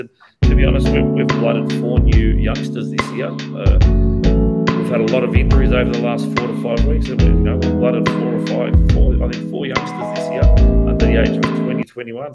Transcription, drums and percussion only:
0.43 kick, closed hi-hat
0.86 closed hi-hat
1.29 cross-stick, closed hi-hat
1.70 closed hi-hat
1.97 kick
2.12 kick, closed hi-hat
2.55 closed hi-hat
2.98 cross-stick, closed hi-hat
3.39 closed hi-hat
3.66 kick, closed hi-hat
3.81 kick, closed hi-hat
4.24 closed hi-hat
4.67 cross-stick, closed hi-hat
5.08 closed hi-hat
5.35 kick
5.51 kick, closed hi-hat
5.94 closed hi-hat
6.37 cross-stick, closed hi-hat
6.77 closed hi-hat
7.05 closed hi-hat
7.19 kick, closed hi-hat
7.62 closed hi-hat
8.06 cross-stick, closed hi-hat
8.47 closed hi-hat
8.74 kick
8.89 kick, closed hi-hat
9.33 closed hi-hat
9.76 cross-stick, closed hi-hat
10.16 closed hi-hat
10.42 kick, closed hi-hat
10.57 kick, closed hi-hat
11.00 closed hi-hat
11.26 closed hi-hat
11.43 cross-stick, closed hi-hat

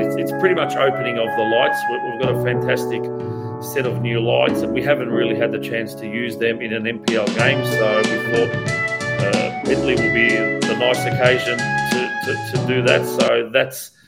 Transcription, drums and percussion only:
7.08 snare
7.27 snare
7.39 kick, closed hi-hat
7.71 closed hi-hat
8.04 snare, closed hi-hat
8.34 kick, closed hi-hat
8.54 kick
8.66 kick, closed hi-hat
8.88 closed hi-hat
9.01 closed hi-hat
9.19 kick, closed hi-hat
9.33 snare, closed hi-hat
9.65 open hi-hat
9.97 kick, closed hi-hat
10.29 closed hi-hat
10.62 snare, closed hi-hat
10.94 closed hi-hat
11.12 kick
11.24 kick, closed hi-hat
11.46 closed hi-hat
11.59 closed hi-hat
11.78 closed hi-hat
11.91 snare, closed hi-hat
12.24 open hi-hat
12.55 kick, closed hi-hat
12.88 closed hi-hat
13.20 snare, closed hi-hat

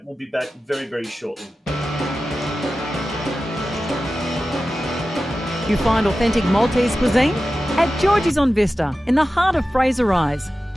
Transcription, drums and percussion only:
0.40 closed hi-hat
0.72 closed hi-hat
1.04 closed hi-hat
1.36 closed hi-hat
1.67 kick, crash
1.83 kick, crash
1.99 snare, crash
2.14 kick, crash
2.31 kick, crash
2.46 kick, crash
2.62 snare, crash
2.78 crash
2.94 kick, crash
3.09 kick, crash
3.25 snare, crash
3.41 kick, crash
3.57 kick, crash
3.73 kick, crash
3.88 snare, crash
4.04 kick, crash
4.20 crash
4.36 kick, crash
4.52 snare, crash
4.68 kick, crash
4.83 kick, crash
4.99 kick, crash
5.15 snare, crash
5.30 kick, crash
5.47 crash
5.62 kick, crash
5.78 snare, crash
5.94 kick, crash
6.10 kick, crash
6.25 kick, crash
6.43 snare
6.59 snare
6.73 kick, crash
6.89 kick, crash
7.05 snare, crash
7.20 kick, crash
7.36 kick, crash
7.52 kick, crash
7.68 snare, crash
7.84 crash
7.99 kick, crash
8.15 kick, crash

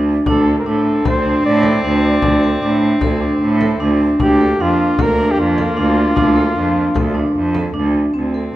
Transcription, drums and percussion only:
0.26 frame drum
0.86 frame drum
1.05 frame drum
1.63 frame drum
2.22 frame drum
2.82 frame drum
3.01 frame drum
3.61 frame drum
4.20 frame drum
4.99 frame drum
5.58 frame drum
6.17 frame drum
6.77 frame drum
6.95 frame drum
7.16 frame drum
7.35 frame drum
7.55 frame drum
7.94 frame drum

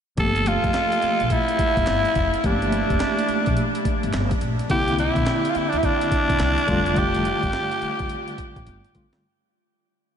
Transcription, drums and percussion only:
0.17 kick, closed hi-hat
0.36 closed hi-hat
0.46 closed hi-hat
0.64 kick, closed hi-hat
0.74 snare, clap, closed hi-hat
0.92 closed hi-hat
1.02 closed hi-hat
1.20 closed hi-hat
1.30 kick, closed hi-hat
1.48 closed hi-hat
1.59 kick, closed hi-hat
1.77 kick, closed hi-hat
1.87 snare, clap, closed hi-hat
2.05 closed hi-hat
2.15 kick, closed hi-hat
2.34 closed hi-hat
2.44 kick, closed hi-hat
2.62 closed hi-hat
2.72 closed hi-hat
2.90 kick, closed hi-hat
3.00 snare, clap, closed hi-hat
3.19 closed hi-hat
3.29 closed hi-hat
3.46 kick, closed hi-hat
3.57 closed hi-hat
3.75 closed hi-hat
3.85 kick, closed hi-hat
4.03 closed hi-hat
4.13 snare, clap, closed hi-hat
4.31 kick, closed hi-hat
4.41 closed hi-hat
4.59 closed hi-hat
4.70 kick, closed hi-hat
4.88 closed hi-hat
4.99 closed hi-hat
5.16 kick, closed hi-hat
5.26 snare, clap, closed hi-hat
5.45 closed hi-hat
5.55 closed hi-hat
5.73 closed hi-hat
5.83 kick, closed hi-hat
6.01 closed hi-hat
6.11 kick, closed hi-hat
6.30 kick, closed hi-hat
6.39 snare, clap, closed hi-hat
6.58 closed hi-hat
6.68 kick, closed hi-hat
6.86 closed hi-hat
6.96 kick, closed hi-hat
7.14 closed hi-hat
7.25 closed hi-hat
7.43 kick, closed hi-hat
7.53 snare, clap, closed hi-hat
7.72 closed hi-hat
7.82 closed hi-hat
7.99 kick, closed hi-hat
8.09 closed hi-hat
8.28 closed hi-hat
8.38 kick, closed hi-hat
8.56 kick, closed hi-hat
8.67 kick, closed hi-hat
8.84 closed hi-hat
8.95 kick, closed hi-hat
9.13 snare, closed hi-hat

